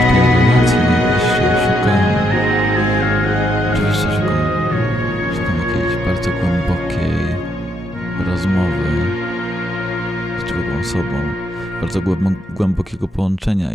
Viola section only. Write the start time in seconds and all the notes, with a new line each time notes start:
Already playing: F#3 G#4
0.16 G#3
0.58 A#3
1.00 B3
1.43 C#4
1.86 C4
3.23 G#3 G#4
4.71 F3 F4
7.92 F3 F4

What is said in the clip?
w tej relacji najbliższej szukam. Oczywiście szukam, szukam jakiejś bardzo głębokiej rozmowy z drugą osobą, bardzo głębokiego połączenia